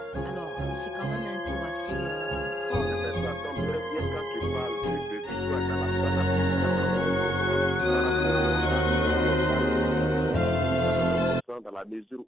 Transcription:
Already playing: bassoon F3, french horn section A#4, clarinet C#5, violin section F5, flute F6
0.14 double bass section C#2, tuba C#2, cello section C#3, bassoon F3, viola section C#4 F4, violin section G#4 C#5 G#5, french horn section G#4, clarinet C#5, flute G#6
0.57 tuba C#2, double bass section C#2, cello section C#3, viola section C#4 F4, french horn section F#4, violin section G#4 C#5
1.02 double bass section C#2, tuba C#2, cello section C#3, viola section C#4 F4, french horn section F4, violin section G#4 C#5 C6
1.45 double bass section C#2, tuba C#2, cello section C#3, viola section C#4 F4, violin section G#4 C#5 C#6
1.88 double bass section C#2, tuba C#2, cello section C#3, viola section C#4 F4, violin section G#4 C#5 F6, french horn section G#4
2.31 double bass section C#2, tuba C#2, cello section C#3, viola section C#4 F4, violin section G#4 C#5
2.72 tuba F1, double bass section F1, cello section F2, timpani F2, viola section C#4 G#4, violin section G#4 C#5 D#6
3.14 tuba F1, double bass section F1, cello section F2, viola section C#4 G#4, violin section G#4 C#5 C#6
3.56 tuba F1, double bass section F1, cello section F2, viola section C#4 G#4, violin section G#4 C#5 C6, french horn section A#4
3.97 double bass section F1, tuba F1, cello section F2, viola section C#4 G#4, violin section G#4 C#5
4.01 french horn section G#4
4.40 tuba F1, double bass section F1, cello section F2, viola section C#4 G#4, violin section G#4 C#5 C#6
4.83 double bass section F1, tuba F1, cello section F2, viola section C#4 G#4, violin section G#4 C#5 G#5
5.26 tuba F#1, double bass section F#1, cello section F#2, bassoon F#3, violin section A#3 C#5 A#5, viola section C#4 F#4, french horn section F#4, clarinet C#5, flute F#6
5.50 violin section C#4
5.68 violin section F#4
5.91 violin section A#4
6.12 violin section F#4, french horn section A#4
6.36 violin section C#4
6.55 violin section A#3, french horn section C5
6.77 violin section C#4
6.97 violin section F#4 C#6, french horn section A#4
7.21 violin section A#4
7.40 violin section F#4, french horn section G#4
7.64 violin section C#4
7.81 cello section D#2, double bass section D#2, tuba D#2, viola section C4, french horn section F#4, violin section D#6
7.85 violin section C4 D#5
8.06 violin section D#4
8.23 french horn section F4, violin section F#4
8.47 violin section D#4
8.64 french horn section F#4, clarinet C5, violin section C#6
8.70 violin section C4
8.89 violin section D#4
9.07 violin section C6
9.12 violin section F#4
9.32 violin section D#4
9.50 violin section C4, french horn section G#4
9.73 violin section D#4
9.93 violin section F#4, french horn section A#4
10.16 violin section D#4
10.33 double bass section F1, tuba F1, cello section F2, timpani F2, bassoon A3, violin section A3 C5 F5, viola section F4, french horn section A4, flute F6
10.57 violin section C4
10.79 violin section F4
11.01 violin section A4
11.19 violin section F4 A5, french horn section C5

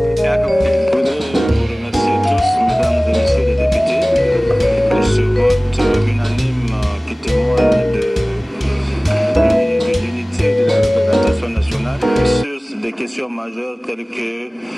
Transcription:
Already playing: upright bass A#1, trombone C#3, vibraphone A#4
0.16 trombone G#3, vibraphone D#5, closed hi-hat
0.46 upright bass E2, trombone G3, vibraphone C#5
0.60 upright bass D#2, kick, open hi-hat
1.04 snare
1.19 snare
1.34 grand piano G#2 B3 D#4 F#4 A#4, snare
1.49 upright bass G#2, kick, crash
1.93 upright bass G2, grand piano G#3 B3 D#4 F#4 A#4, vibraphone G#5, kick, hi-hat pedal, ride
2.23 vibraphone F5, ride
2.38 upright bass F#2, vibraphone F#5, kick, ride
2.52 upright bass D#2
2.67 upright bass B1, vibraphone E5, snare
2.82 upright bass D#2, vibraphone D#5, kick, hi-hat pedal, ride
3.12 vibraphone C#5, snare
3.27 upright bass C#2, vibraphone B4, kick, ride
3.58 vibraphone D#5
3.71 upright bass E2, vibraphone E5, kick, hi-hat pedal, ride
3.87 snare
4.01 vibraphone C#5, snare, ride
4.15 upright bass C#2, vibraphone B4, kick, ride
4.31 upright bass B1, vibraphone A#4
4.46 upright bass G#1, vibraphone B4
4.60 upright bass A#1, vibraphone C#5, kick, hi-hat pedal, ride
4.90 grand piano G#3 B3 D#4 F#4 A#4, vibraphone G#4
5.05 upright bass G#1, vibraphone F#4, kick, ride
5.36 vibraphone B4
5.49 upright bass F#1, kick, hi-hat pedal, ride
5.78 grand piano G#3 B3 D#4 F#4 A#4, snare, ride
5.94 upright bass G#1, kick, ride
6.23 snare
6.38 upright bass B1, kick, hi-hat pedal, ride
6.68 ride
6.82 upright bass D#2, kick, ride
7.27 upright bass C#2, vibraphone B4, kick, hi-hat pedal, ride
7.57 grand piano G#3 B3 D#4 F#4 A#4, vibraphone D#5, ride
7.71 upright bass B1, vibraphone A#4, kick, ride
8.01 muted upright bass stroke, ride
8.16 upright bass A#1, kick, hi-hat pedal, ride
8.45 muted upright bass stroke
8.60 upright bass C#2, kick, ride
9.05 upright bass G#2, vibraphone D#5, kick, hi-hat pedal, ride
9.35 grand piano G#3 C#4 D#4 E4 B4, vibraphone E5, kick, ride
9.49 upright bass E2, vibraphone B4, kick, ride
9.79 snare
9.94 upright bass F#2, kick, hi-hat pedal, ride
10.38 upright bass G#2, vibraphone B4, kick, ride
10.68 vibraphone C#5, snare
10.83 upright bass F#2, kick, hi-hat pedal, ride
11.12 grand piano G#3 B3 D#4 F#4 A#4, snare, ride
11.27 upright bass D#2, kick, ride
11.56 muted upright bass stroke, kick
11.71 upright bass C#2, hi-hat pedal, ride
12.00 grand piano G#3 B3 D#4 F#4 A#4, muted upright bass stroke, ride
12.16 upright bass B1, vibraphone B4, kick, ride

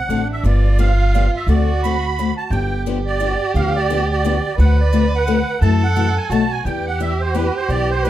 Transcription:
Already playing: accordion F#5
0.09 upright bass A1, steel-string acoustic guitar D3 A3 C4 F#4 A4, violin D4
0.32 accordion E5
0.43 upright bass G1, steel-string acoustic guitar D3 F3 B3 D4 G4, violin F4, accordion D5
0.78 steel-string acoustic guitar D3 F3 B3 D4 G4, accordion F5
1.14 steel-string acoustic guitar D3 F3 B3 D4 G4
1.36 accordion E5
1.47 upright bass D2, steel-string acoustic guitar D3 A3 C4 F#4 A4, violin F#4, accordion D5
1.83 steel-string acoustic guitar D3 A3 C4 F#4 A4, accordion B5
2.19 steel-string acoustic guitar D3 A3 C4 F#4 A4
2.37 accordion A5
2.50 upright bass G1, steel-string acoustic guitar D3 F3 B3 D4 G4, violin G4, accordion G5
2.86 steel-string acoustic guitar D3 F3 B3 D4 G4
3.06 accordion D5
3.20 steel-string acoustic guitar D3 F3 B3 D4 G4
3.54 upright bass D2, steel-string acoustic guitar D3 F3 B3 D4 G4, accordion F5
3.76 accordion D5
3.90 steel-string acoustic guitar D3 F3 B3 D4 G4
4.11 accordion D5
4.24 steel-string acoustic guitar D3 F3 B3 D4 G4
4.58 upright bass D2, steel-string acoustic guitar D3 A3 C4 F#4 A4, violin B4, accordion F#5
4.80 accordion D5
4.93 steel-string acoustic guitar D3 A3 C4 F#4 A4
5.15 accordion F#5
5.27 steel-string acoustic guitar D3 A3 C4 F#4 A4
5.61 upright bass F#2, steel-string acoustic guitar C3 E3 A3 E4 F#4, violin A4, accordion A5
5.82 accordion F#5
5.96 steel-string acoustic guitar C3 E3 A3 E4 F#4
6.17 accordion G#5
6.29 upright bass B1, steel-string acoustic guitar B2 F#3 A3 D#4 F#4, violin F#4, accordion A5
6.51 accordion G#5
6.64 upright bass E2, steel-string acoustic guitar E3 B3 D4 G4, violin G4, accordion G5
6.86 accordion F#5
7.00 steel-string acoustic guitar E3 B3 D4 G4, accordion E5
7.20 accordion C5
7.34 steel-string acoustic guitar E3 B3 D4 G4, accordion B4
7.57 accordion C5
7.69 upright bass B1, steel-string acoustic guitar E3 B3 D4 G4, accordion D5
7.90 accordion C5
8.03 steel-string acoustic guitar E3 B3 D4 G4, accordion B4

